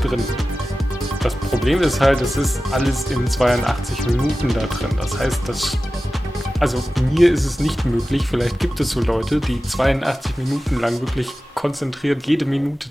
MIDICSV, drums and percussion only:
0, 0, Header, 1, 2, 480
1, 0, Start_track
1, 0, Tempo, 410959
1, 1896, Time_signature, 4, 2, 24, 8
1, 14707, End_track
2, 0, Start_track
2, 0, Title_t, "Drums"
2, 95, Note_on_c, 9, 42, 41
2, 95, Note_on_c, 9, 76, 82
2, 212, Note_off_c, 9, 42, 0
2, 212, Note_off_c, 9, 76, 0
2, 215, Note_on_c, 9, 46, 109
2, 332, Note_off_c, 9, 46, 0
2, 335, Note_on_c, 9, 42, 41
2, 452, Note_off_c, 9, 42, 0
2, 455, Note_on_c, 9, 36, 119
2, 455, Note_on_c, 9, 39, 120
2, 455, Note_on_c, 9, 42, 72
2, 455, Note_on_c, 9, 76, 43
2, 572, Note_off_c, 9, 36, 0
2, 572, Note_off_c, 9, 39, 0
2, 572, Note_off_c, 9, 42, 0
2, 572, Note_off_c, 9, 76, 0
2, 575, Note_on_c, 9, 42, 41
2, 692, Note_off_c, 9, 42, 0
2, 695, Note_on_c, 9, 46, 90
2, 695, Note_on_c, 9, 76, 87
2, 812, Note_off_c, 9, 46, 0
2, 812, Note_off_c, 9, 76, 0
2, 815, Note_on_c, 9, 42, 40
2, 932, Note_off_c, 9, 42, 0
2, 935, Note_on_c, 9, 36, 117
2, 935, Note_on_c, 9, 42, 66
2, 1052, Note_off_c, 9, 36, 0
2, 1052, Note_off_c, 9, 42, 0
2, 1056, Note_on_c, 9, 42, 40
2, 1056, Note_on_c, 9, 76, 42
2, 1172, Note_off_c, 9, 42, 0
2, 1172, Note_off_c, 9, 76, 0
2, 1175, Note_on_c, 9, 46, 104
2, 1292, Note_off_c, 9, 46, 0
2, 1296, Note_on_c, 9, 42, 41
2, 1296, Note_on_c, 9, 76, 88
2, 1412, Note_off_c, 9, 42, 0
2, 1412, Note_off_c, 9, 76, 0
2, 1415, Note_on_c, 9, 36, 120
2, 1416, Note_on_c, 9, 39, 116
2, 1416, Note_on_c, 9, 42, 69
2, 1532, Note_off_c, 9, 36, 0
2, 1533, Note_off_c, 9, 39, 0
2, 1533, Note_off_c, 9, 42, 0
2, 1535, Note_on_c, 9, 42, 41
2, 1652, Note_off_c, 9, 42, 0
2, 1655, Note_on_c, 9, 46, 94
2, 1655, Note_on_c, 9, 76, 43
2, 1772, Note_off_c, 9, 46, 0
2, 1772, Note_off_c, 9, 76, 0
2, 1776, Note_on_c, 9, 42, 41
2, 1892, Note_off_c, 9, 42, 0
2, 1895, Note_on_c, 9, 36, 116
2, 1895, Note_on_c, 9, 42, 68
2, 1895, Note_on_c, 9, 76, 85
2, 2012, Note_off_c, 9, 36, 0
2, 2012, Note_off_c, 9, 42, 0
2, 2012, Note_off_c, 9, 76, 0
2, 2015, Note_on_c, 9, 42, 42
2, 2132, Note_off_c, 9, 42, 0
2, 2135, Note_on_c, 9, 46, 108
2, 2252, Note_off_c, 9, 46, 0
2, 2255, Note_on_c, 9, 76, 45
2, 2372, Note_off_c, 9, 76, 0
2, 2375, Note_on_c, 9, 36, 114
2, 2375, Note_on_c, 9, 39, 121
2, 2375, Note_on_c, 9, 42, 72
2, 2492, Note_off_c, 9, 36, 0
2, 2492, Note_off_c, 9, 39, 0
2, 2492, Note_off_c, 9, 42, 0
2, 2495, Note_on_c, 9, 42, 42
2, 2495, Note_on_c, 9, 76, 85
2, 2612, Note_off_c, 9, 42, 0
2, 2612, Note_off_c, 9, 76, 0
2, 2615, Note_on_c, 9, 46, 92
2, 2732, Note_off_c, 9, 46, 0
2, 2736, Note_on_c, 9, 42, 42
2, 2852, Note_off_c, 9, 42, 0
2, 2855, Note_on_c, 9, 36, 115
2, 2856, Note_on_c, 9, 42, 71
2, 2856, Note_on_c, 9, 76, 43
2, 2972, Note_off_c, 9, 36, 0
2, 2972, Note_off_c, 9, 42, 0
2, 2972, Note_off_c, 9, 76, 0
2, 2976, Note_on_c, 9, 42, 43
2, 3093, Note_off_c, 9, 42, 0
2, 3095, Note_on_c, 9, 46, 101
2, 3095, Note_on_c, 9, 76, 85
2, 3212, Note_off_c, 9, 46, 0
2, 3212, Note_off_c, 9, 76, 0
2, 3216, Note_on_c, 9, 42, 42
2, 3332, Note_off_c, 9, 42, 0
2, 3335, Note_on_c, 9, 36, 112
2, 3336, Note_on_c, 9, 39, 119
2, 3336, Note_on_c, 9, 42, 72
2, 3452, Note_off_c, 9, 36, 0
2, 3452, Note_off_c, 9, 39, 0
2, 3452, Note_off_c, 9, 42, 0
2, 3456, Note_on_c, 9, 42, 42
2, 3456, Note_on_c, 9, 76, 43
2, 3572, Note_off_c, 9, 42, 0
2, 3572, Note_off_c, 9, 76, 0
2, 3576, Note_on_c, 9, 46, 93
2, 3692, Note_off_c, 9, 46, 0
2, 3696, Note_on_c, 9, 76, 84
2, 3812, Note_off_c, 9, 76, 0
2, 3815, Note_on_c, 9, 36, 114
2, 3816, Note_on_c, 9, 42, 69
2, 3932, Note_off_c, 9, 36, 0
2, 3933, Note_off_c, 9, 42, 0
2, 3936, Note_on_c, 9, 42, 42
2, 4052, Note_off_c, 9, 42, 0
2, 4056, Note_on_c, 9, 46, 104
2, 4056, Note_on_c, 9, 76, 43
2, 4172, Note_off_c, 9, 46, 0
2, 4172, Note_off_c, 9, 76, 0
2, 4175, Note_on_c, 9, 42, 44
2, 4292, Note_off_c, 9, 42, 0
2, 4295, Note_on_c, 9, 36, 121
2, 4295, Note_on_c, 9, 39, 127
2, 4295, Note_on_c, 9, 42, 72
2, 4295, Note_on_c, 9, 76, 86
2, 4412, Note_off_c, 9, 36, 0
2, 4412, Note_off_c, 9, 39, 0
2, 4412, Note_off_c, 9, 42, 0
2, 4412, Note_off_c, 9, 76, 0
2, 4416, Note_on_c, 9, 42, 44
2, 4532, Note_off_c, 9, 42, 0
2, 4535, Note_on_c, 9, 46, 93
2, 4652, Note_off_c, 9, 46, 0
2, 4656, Note_on_c, 9, 42, 43
2, 4656, Note_on_c, 9, 76, 43
2, 4772, Note_off_c, 9, 42, 0
2, 4772, Note_off_c, 9, 76, 0
2, 4775, Note_on_c, 9, 36, 120
2, 4776, Note_on_c, 9, 42, 71
2, 4892, Note_off_c, 9, 36, 0
2, 4892, Note_off_c, 9, 42, 0
2, 4896, Note_on_c, 9, 42, 43
2, 4896, Note_on_c, 9, 76, 86
2, 5012, Note_off_c, 9, 42, 0
2, 5012, Note_off_c, 9, 76, 0
2, 5016, Note_on_c, 9, 38, 62
2, 5016, Note_on_c, 9, 46, 107
2, 5133, Note_off_c, 9, 38, 0
2, 5133, Note_off_c, 9, 46, 0
2, 5136, Note_on_c, 9, 42, 43
2, 5252, Note_off_c, 9, 42, 0
2, 5256, Note_on_c, 9, 36, 114
2, 5256, Note_on_c, 9, 38, 81
2, 5256, Note_on_c, 9, 39, 123
2, 5256, Note_on_c, 9, 42, 73
2, 5256, Note_on_c, 9, 76, 43
2, 5372, Note_off_c, 9, 36, 0
2, 5372, Note_off_c, 9, 38, 0
2, 5372, Note_off_c, 9, 39, 0
2, 5372, Note_off_c, 9, 42, 0
2, 5372, Note_off_c, 9, 76, 0
2, 5376, Note_on_c, 9, 38, 75
2, 5376, Note_on_c, 9, 42, 43
2, 5492, Note_off_c, 9, 38, 0
2, 5492, Note_off_c, 9, 42, 0
2, 5495, Note_on_c, 9, 46, 90
2, 5495, Note_on_c, 9, 76, 84
2, 5612, Note_off_c, 9, 46, 0
2, 5612, Note_off_c, 9, 76, 0
2, 5616, Note_on_c, 9, 38, 90
2, 5616, Note_on_c, 9, 42, 41
2, 5732, Note_off_c, 9, 38, 0
2, 5732, Note_off_c, 9, 42, 0
2, 5735, Note_on_c, 9, 42, 69
2, 5735, Note_on_c, 9, 76, 40
2, 5736, Note_on_c, 9, 36, 116
2, 5852, Note_off_c, 9, 36, 0
2, 5852, Note_off_c, 9, 42, 0
2, 5852, Note_off_c, 9, 76, 0
2, 5856, Note_on_c, 9, 42, 40
2, 5972, Note_off_c, 9, 42, 0
2, 5975, Note_on_c, 9, 46, 109
2, 5975, Note_on_c, 9, 76, 81
2, 6092, Note_off_c, 9, 46, 0
2, 6092, Note_off_c, 9, 76, 0
2, 6095, Note_on_c, 9, 42, 42
2, 6212, Note_off_c, 9, 42, 0
2, 6216, Note_on_c, 9, 36, 120
2, 6216, Note_on_c, 9, 39, 127
2, 6216, Note_on_c, 9, 42, 72
2, 6332, Note_off_c, 9, 36, 0
2, 6332, Note_off_c, 9, 39, 0
2, 6332, Note_off_c, 9, 42, 0
2, 6336, Note_on_c, 9, 42, 42
2, 6336, Note_on_c, 9, 76, 40
2, 6452, Note_off_c, 9, 42, 0
2, 6452, Note_off_c, 9, 76, 0
2, 6456, Note_on_c, 9, 46, 90
2, 6572, Note_off_c, 9, 46, 0
2, 6575, Note_on_c, 9, 42, 41
2, 6575, Note_on_c, 9, 76, 76
2, 6692, Note_off_c, 9, 42, 0
2, 6692, Note_off_c, 9, 76, 0
2, 6696, Note_on_c, 9, 36, 116
2, 6696, Note_on_c, 9, 42, 72
2, 6812, Note_off_c, 9, 36, 0
2, 6812, Note_off_c, 9, 42, 0
2, 6816, Note_on_c, 9, 42, 40
2, 6932, Note_off_c, 9, 42, 0
2, 6935, Note_on_c, 9, 46, 105
2, 6935, Note_on_c, 9, 76, 38
2, 7052, Note_off_c, 9, 46, 0
2, 7052, Note_off_c, 9, 76, 0
2, 7056, Note_on_c, 9, 42, 42
2, 7172, Note_off_c, 9, 42, 0
2, 7175, Note_on_c, 9, 36, 118
2, 7175, Note_on_c, 9, 39, 126
2, 7175, Note_on_c, 9, 42, 70
2, 7175, Note_on_c, 9, 76, 78
2, 7292, Note_off_c, 9, 36, 0
2, 7292, Note_off_c, 9, 39, 0
2, 7292, Note_off_c, 9, 42, 0
2, 7292, Note_off_c, 9, 76, 0
2, 7295, Note_on_c, 9, 42, 41
2, 7412, Note_off_c, 9, 42, 0
2, 7415, Note_on_c, 9, 46, 95
2, 7532, Note_off_c, 9, 46, 0
2, 7535, Note_on_c, 9, 42, 40
2, 7535, Note_on_c, 9, 76, 40
2, 7652, Note_off_c, 9, 42, 0
2, 7652, Note_off_c, 9, 76, 0
2, 7655, Note_on_c, 9, 42, 65
2, 7656, Note_on_c, 9, 36, 126
2, 7772, Note_off_c, 9, 36, 0
2, 7772, Note_off_c, 9, 42, 0
2, 7775, Note_on_c, 9, 42, 40
2, 7775, Note_on_c, 9, 76, 77
2, 7892, Note_off_c, 9, 42, 0
2, 7892, Note_off_c, 9, 76, 0
2, 7895, Note_on_c, 9, 46, 112
2, 8012, Note_off_c, 9, 46, 0
2, 8016, Note_on_c, 9, 42, 41
2, 8132, Note_off_c, 9, 42, 0
2, 8135, Note_on_c, 9, 39, 127
2, 8135, Note_on_c, 9, 42, 70
2, 8135, Note_on_c, 9, 76, 40
2, 8136, Note_on_c, 9, 36, 125
2, 8252, Note_off_c, 9, 36, 0
2, 8252, Note_off_c, 9, 39, 0
2, 8252, Note_off_c, 9, 42, 0
2, 8252, Note_off_c, 9, 76, 0
2, 8255, Note_on_c, 9, 42, 41
2, 8372, Note_off_c, 9, 42, 0
2, 8375, Note_on_c, 9, 46, 97
2, 8375, Note_on_c, 9, 76, 74
2, 8492, Note_off_c, 9, 46, 0
2, 8492, Note_off_c, 9, 76, 0
2, 8496, Note_on_c, 9, 42, 38
2, 8612, Note_off_c, 9, 42, 0
2, 8616, Note_on_c, 9, 36, 123
2, 8616, Note_on_c, 9, 42, 68
2, 8732, Note_off_c, 9, 42, 0
2, 8733, Note_off_c, 9, 36, 0
2, 8736, Note_on_c, 9, 42, 40
2, 8736, Note_on_c, 9, 76, 38
2, 8853, Note_off_c, 9, 42, 0
2, 8853, Note_off_c, 9, 76, 0
2, 8856, Note_on_c, 9, 46, 106
2, 8972, Note_off_c, 9, 46, 0
2, 8976, Note_on_c, 9, 42, 39
2, 8976, Note_on_c, 9, 76, 76
2, 9093, Note_off_c, 9, 42, 0
2, 9093, Note_off_c, 9, 76, 0
2, 9096, Note_on_c, 9, 36, 123
2, 9096, Note_on_c, 9, 39, 125
2, 9096, Note_on_c, 9, 42, 69
2, 9212, Note_off_c, 9, 36, 0
2, 9212, Note_off_c, 9, 39, 0
2, 9212, Note_off_c, 9, 42, 0
2, 9216, Note_on_c, 9, 42, 40
2, 9333, Note_off_c, 9, 42, 0
2, 9336, Note_on_c, 9, 46, 96
2, 9336, Note_on_c, 9, 76, 37
2, 9452, Note_off_c, 9, 46, 0
2, 9452, Note_off_c, 9, 76, 0
2, 9456, Note_on_c, 9, 42, 40
2, 9573, Note_off_c, 9, 42, 0
2, 9576, Note_on_c, 9, 36, 125
2, 9576, Note_on_c, 9, 42, 65
2, 9576, Note_on_c, 9, 76, 75
2, 9693, Note_off_c, 9, 36, 0
2, 9693, Note_off_c, 9, 42, 0
2, 9693, Note_off_c, 9, 76, 0
2, 9696, Note_on_c, 9, 42, 39
2, 9812, Note_off_c, 9, 42, 0
2, 9816, Note_on_c, 9, 46, 110
2, 9933, Note_off_c, 9, 46, 0
2, 9936, Note_on_c, 9, 42, 39
2, 9936, Note_on_c, 9, 76, 38
2, 10053, Note_off_c, 9, 42, 0
2, 10053, Note_off_c, 9, 76, 0
2, 10056, Note_on_c, 9, 36, 125
2, 10056, Note_on_c, 9, 39, 121
2, 10056, Note_on_c, 9, 42, 65
2, 10172, Note_off_c, 9, 36, 0
2, 10173, Note_off_c, 9, 39, 0
2, 10173, Note_off_c, 9, 42, 0
2, 10176, Note_on_c, 9, 42, 39
2, 10176, Note_on_c, 9, 76, 73
2, 10293, Note_off_c, 9, 42, 0
2, 10293, Note_off_c, 9, 76, 0
2, 10296, Note_on_c, 9, 46, 100
2, 10412, Note_off_c, 9, 46, 0
2, 10416, Note_on_c, 9, 42, 39
2, 10533, Note_off_c, 9, 42, 0
2, 10536, Note_on_c, 9, 36, 124
2, 10536, Note_on_c, 9, 42, 63
2, 10536, Note_on_c, 9, 76, 38
2, 10653, Note_off_c, 9, 36, 0
2, 10653, Note_off_c, 9, 42, 0
2, 10653, Note_off_c, 9, 76, 0
2, 10656, Note_on_c, 9, 42, 38
2, 10772, Note_off_c, 9, 42, 0
2, 10776, Note_on_c, 9, 46, 110
2, 10776, Note_on_c, 9, 76, 73
2, 10892, Note_off_c, 9, 46, 0
2, 10892, Note_off_c, 9, 76, 0
2, 10896, Note_on_c, 9, 42, 38
2, 11013, Note_off_c, 9, 42, 0
2, 11016, Note_on_c, 9, 36, 126
2, 11016, Note_on_c, 9, 39, 123
2, 11016, Note_on_c, 9, 42, 65
2, 11132, Note_off_c, 9, 36, 0
2, 11133, Note_off_c, 9, 39, 0
2, 11133, Note_off_c, 9, 42, 0
2, 11136, Note_on_c, 9, 42, 39
2, 11136, Note_on_c, 9, 76, 38
2, 11253, Note_off_c, 9, 42, 0
2, 11253, Note_off_c, 9, 76, 0
2, 11256, Note_on_c, 9, 46, 98
2, 11373, Note_off_c, 9, 46, 0
2, 11376, Note_on_c, 9, 76, 74
2, 11493, Note_off_c, 9, 76, 0
2, 11496, Note_on_c, 9, 36, 125
2, 11496, Note_on_c, 9, 42, 63
2, 11612, Note_off_c, 9, 36, 0
2, 11612, Note_off_c, 9, 42, 0
2, 11616, Note_on_c, 9, 42, 36
2, 11733, Note_off_c, 9, 42, 0
2, 11736, Note_on_c, 9, 46, 109
2, 11736, Note_on_c, 9, 76, 39
2, 11853, Note_off_c, 9, 46, 0
2, 11853, Note_off_c, 9, 76, 0
2, 11856, Note_on_c, 9, 42, 38
2, 11973, Note_off_c, 9, 42, 0
2, 11976, Note_on_c, 9, 36, 124
2, 11976, Note_on_c, 9, 39, 120
2, 11976, Note_on_c, 9, 42, 63
2, 11976, Note_on_c, 9, 76, 76
2, 12092, Note_off_c, 9, 36, 0
2, 12093, Note_off_c, 9, 39, 0
2, 12093, Note_off_c, 9, 42, 0
2, 12093, Note_off_c, 9, 76, 0
2, 12096, Note_on_c, 9, 42, 37
2, 12212, Note_off_c, 9, 42, 0
2, 12216, Note_on_c, 9, 46, 95
2, 12332, Note_off_c, 9, 46, 0
2, 12336, Note_on_c, 9, 42, 36
2, 12336, Note_on_c, 9, 76, 37
2, 12453, Note_off_c, 9, 42, 0
2, 12453, Note_off_c, 9, 76, 0
2, 12455, Note_on_c, 9, 36, 121
2, 12456, Note_on_c, 9, 42, 62
2, 12572, Note_off_c, 9, 36, 0
2, 12572, Note_off_c, 9, 42, 0
2, 12576, Note_on_c, 9, 42, 37
2, 12576, Note_on_c, 9, 76, 76
2, 12692, Note_off_c, 9, 42, 0
2, 12692, Note_off_c, 9, 76, 0
2, 12695, Note_on_c, 9, 46, 105
2, 12812, Note_off_c, 9, 46, 0
2, 12816, Note_on_c, 9, 42, 36
2, 12933, Note_off_c, 9, 42, 0
2, 12935, Note_on_c, 9, 36, 119
2, 12936, Note_on_c, 9, 39, 114
2, 12936, Note_on_c, 9, 42, 62
2, 12936, Note_on_c, 9, 76, 38
2, 13052, Note_off_c, 9, 36, 0
2, 13052, Note_off_c, 9, 39, 0
2, 13052, Note_off_c, 9, 42, 0
2, 13052, Note_off_c, 9, 76, 0
2, 13056, Note_on_c, 9, 42, 37
2, 13172, Note_off_c, 9, 42, 0
2, 13176, Note_on_c, 9, 46, 93
2, 13176, Note_on_c, 9, 76, 77
2, 13292, Note_off_c, 9, 46, 0
2, 13292, Note_off_c, 9, 76, 0
2, 13296, Note_on_c, 9, 42, 36
2, 13413, Note_off_c, 9, 42, 0
2, 14707, End_track
0, 0, End_of_file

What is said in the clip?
drin. Das Problem ist halt, es ist alles in 82 Minuten da drin. Das heißt, das, also mir ist es nicht möglich, vielleicht gibt es so Leute, die 82 Minuten lang wirklich konzentriert jede Minute